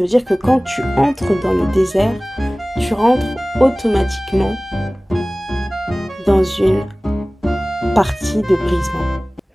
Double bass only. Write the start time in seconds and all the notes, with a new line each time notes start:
0.43 F2
0.83 C2
1.21 F2
1.40 B1
1.60 C#2
1.99 G#1
2.37 C#2
2.76 D2
3.15 D2
3.54 D2
3.94 C2
4.33 C2
4.72 G1
5.11 F2
5.50 C2
5.88 F2
6.27 C#2
6.66 G#1
7.05 C#2
7.44 D2
7.83 D2
8.22 D2
8.41 A#1
8.60 C2
8.99 C2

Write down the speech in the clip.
veut dire que quand tu entres dans le désert, tu rentres automatiquement dans une partie de brisement.